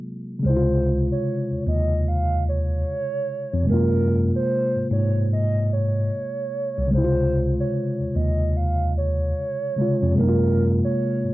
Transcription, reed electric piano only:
0.00 0.38 C3 medium
0.00 0.39 F#3 medium
0.00 0.40 G#3 medium
0.00 0.41 A#3 medium
0.00 0.43 F4 medium
0.39 3.62 C#3 medium
0.39 3.64 G#3 medium
0.46 3.62 C3 medium
0.46 0.55 E4 soft
0.56 3.70 F4 medium
3.63 6.86 C3 medium
3.63 6.88 G#3 medium
3.70 6.89 A#3 medium
3.70 6.91 F4 medium
6.87 9.70 C#3 medium
6.87 9.71 G#3 medium
6.94 9.73 C3 medium
6.94 7.03 E4 medium
7.04 9.78 F4 medium
9.76 10.10 C3 soft
9.76 10.17 C#3 soft
9.76 10.14 G#3 soft
9.81 10.19 F4 medium
10.11 11.34 C3 medium
10.11 11.34 G#3 medium
10.19 11.34 A#3 medium
10.19 10.27 D#4 soft
10.28 11.34 F4 medium

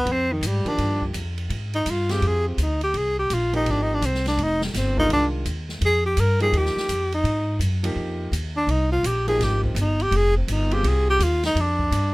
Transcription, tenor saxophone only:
0.00 0.14 B3 medium
0.12 0.34 C4 medium
0.33 0.48 D#3 medium
0.47 0.70 G3 medium
0.68 1.03 D4 medium
1.75 1.92 D#4 medium
1.90 2.13 F4 medium
2.12 2.28 G4 medium
2.27 2.48 G#4 loud
2.48 2.64 C4 medium
2.63 2.83 D#4 medium
2.84 2.98 G4 medium
2.97 3.18 G#4 loud
3.19 3.35 G4 medium
3.34 3.55 F4 medium
3.56 3.72 D#4 loud
3.70 3.84 D4 medium
3.82 3.96 D#4 medium
3.94 4.07 D4 medium
4.06 4.27 C4 medium
4.28 4.44 D4 medium
4.43 4.63 D#4 medium
4.65 4.78 G3 soft
4.77 4.98 C4 medium
4.99 5.10 D#4 loud
5.13 5.26 D4 medium
5.85 6.05 G#4 medium
6.06 6.21 G4 medium
6.20 6.42 A#4 medium
6.42 6.59 G#4 loud
6.57 7.14 G4 loud
7.14 7.59 D#4 medium
8.57 8.72 D4 loud
8.70 8.92 D#4 medium
8.92 9.08 F4 loud
9.06 9.28 G4 medium
9.28 9.45 G#4 loud
9.43 9.63 G4 medium
9.64 9.80 C4 medium
9.81 10.04 D#4 medium
10.02 10.18 G4 loud
10.16 10.37 G#4 loud
10.37 10.53 C4 medium
10.52 10.75 D#4 medium
10.73 10.89 G4 loud
10.87 11.09 G#4 medium
11.10 11.25 G4 loud
11.24 11.45 F4 medium
11.46 11.62 D#4 medium
11.60 12.14 D4 medium

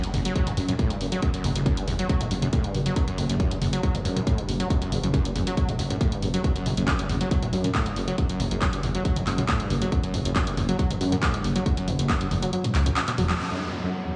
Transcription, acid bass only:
0.03 0.12 G2 medium
0.14 0.20 E2 medium
0.25 0.34 F#3 medium
0.36 0.48 F#3 medium
0.47 0.53 F#2 loud
0.57 0.61 G2 medium
0.69 0.74 F#2 medium
0.79 0.92 A2 loud
0.90 1.02 G2 medium
1.01 1.07 F#2 medium
1.12 1.21 F#3 medium
1.22 1.32 F#2 medium
1.34 1.46 F#2 loud
1.44 1.51 E2 medium
1.56 1.61 F#2 medium
1.66 1.79 F#2 loud
1.77 1.86 G2 medium
1.88 1.94 E2 medium
1.99 2.08 F#3 medium
2.09 2.22 F#3 medium
2.21 2.27 F#2 loud
2.31 2.35 G2 medium
2.42 2.48 F#2 medium
2.53 2.66 A2 medium
2.64 2.76 G2 medium
2.75 2.81 F#2 medium
2.86 2.95 F#3 medium
2.96 3.06 F#2 medium
3.08 3.20 F#2 loud
3.18 3.24 E2 medium
3.29 3.35 F#2 medium
3.40 3.53 F#2 loud
3.51 3.60 G2 medium
3.62 3.68 E2 medium
3.73 3.82 F#3 medium
3.83 3.96 F#3 medium
3.95 4.00 F#2 loud
4.05 4.09 G2 medium
4.16 4.22 F#2 medium
4.27 4.40 A2 loud
4.38 4.50 G2 medium
4.49 4.55 F#2 medium
4.60 4.69 F#3 medium
4.70 4.80 F#2 medium
4.82 4.94 F#2 loud
4.92 4.98 E2 medium
5.03 5.09 F#2 medium
5.14 5.27 F#2 loud
5.25 5.34 G2 medium
5.35 5.42 E2 medium
5.47 5.55 F#3 medium
5.57 5.70 F#3 medium
5.69 5.74 F#2 loud
5.79 5.83 G2 medium
5.91 5.96 F#2 medium
6.01 6.14 A2 loud
6.12 6.24 G2 medium
6.23 6.29 F#2 medium
6.34 6.42 F#3 medium
6.44 6.54 F#2 medium
6.56 6.68 F#2 loud
6.66 6.72 E2 medium
6.77 6.83 F#2 medium
6.88 7.01 F#2 loud
6.99 7.08 G2 medium
7.09 7.16 E2 medium
7.21 7.29 F#3 medium
7.31 7.44 F#3 medium
7.43 7.48 F#2 loud
7.53 7.57 G2 medium
7.64 7.70 F#2 medium
7.75 7.88 A2 loud
7.86 7.98 G2 medium
7.96 8.03 F#2 medium
8.08 8.16 F#3 medium
8.18 8.28 F#2 medium
8.29 8.41 F#2 loud
8.40 8.46 E2 medium
8.51 8.57 F#2 medium
8.62 8.75 F#2 loud
8.73 8.82 G2 medium
8.83 8.90 E2 medium
8.95 9.03 F#3 medium
9.05 9.18 F#3 medium
9.17 9.22 F#2 loud
9.27 9.31 G2 medium
9.38 9.44 F#2 medium
9.49 9.62 A2 loud
9.60 9.72 G2 medium
9.70 9.77 F#2 medium
9.82 9.90 F#3 medium
9.92 10.01 F#2 medium
10.03 10.15 F#2 loud
10.14 10.20 E2 medium
10.25 10.31 F#2 medium
10.36 10.49 F#2 loud
10.47 10.56 G2 medium
10.57 10.64 E2 medium
10.69 10.77 F#3 medium
10.79 10.92 F#3 medium
10.91 10.96 F#2 loud
11.01 11.05 G2 medium
11.12 11.18 F#2 medium
11.23 11.35 A2 loud
11.34 11.46 G2 medium
11.44 11.51 F#2 medium
11.56 11.64 F#3 medium
11.66 11.75 F#2 medium
11.77 11.89 F#2 loud
11.88 11.94 E2 medium
11.99 12.05 F#2 medium
12.09 12.22 F#2 loud
12.21 12.29 G2 medium
12.31 12.37 E2 medium
12.42 12.51 F#3 medium
12.53 12.66 F#3 medium
12.64 12.76 F#2 loud
12.75 12.81 E2 loud
12.86 12.89 F#2 medium
12.96 13.03 F#2 medium
13.08 13.11 B2 medium
13.18 13.24 F#3 loud
13.29 13.38 F#3 medium
13.40 13.49 F#2 medium
13.51 13.63 F#2 loud
13.62 13.68 E2 medium
13.73 13.79 F#2 medium
13.83 13.96 F#2 loud
13.95 14.03 G2 medium
14.05 14.11 E2 medium

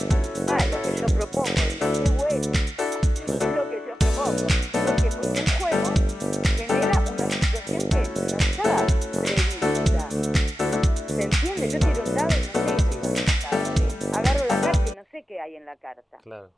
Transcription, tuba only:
0.00 0.22 G1 medium
0.35 0.71 F#1 medium
0.84 1.20 F#1 loud
1.32 1.42 E1 loud
1.45 1.72 F#1 loud
1.81 2.17 D2 medium
2.30 2.66 D2 medium
3.28 3.37 C#2 loud
3.41 3.49 D2 loud
4.25 4.61 B1 medium
4.74 4.92 B1 loud
5.23 5.41 B1 loud
5.72 6.08 G1 medium
6.20 6.57 G1 medium
6.69 6.87 G1 loud
7.18 7.36 G1 loud
7.67 8.03 G1 loud
8.16 8.52 F#1 medium
8.64 8.82 F#1 medium
9.13 9.31 F#1 loud
9.62 9.98 D2 medium
10.11 10.47 D2 medium
10.59 10.78 D2 loud
11.08 11.26 D2 loud
11.57 11.93 D2 medium
12.06 12.42 B1 medium
12.55 12.73 B1 medium
13.03 13.21 B1 loud
13.52 13.88 G1 medium
14.01 14.37 G1 medium
14.50 14.68 G1 medium

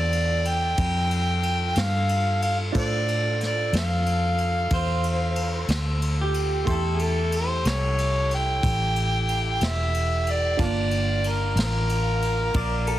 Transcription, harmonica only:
0.00 0.49 D5 loud
0.47 1.80 G5 loud
1.79 2.42 F5 loud
2.43 2.57 F5 medium
2.79 3.38 D5 loud
3.46 3.74 D5 medium
3.77 5.67 F5 loud
6.94 7.03 G#4 medium
7.01 7.38 A4 medium
7.36 7.68 C5 medium
7.67 8.31 C#5 medium
8.35 9.67 G5 loud
9.65 10.33 E5 loud
10.31 10.62 D5 medium
10.63 11.30 D5 loud
11.28 11.59 A#4 medium
11.62 12.99 A#4 medium

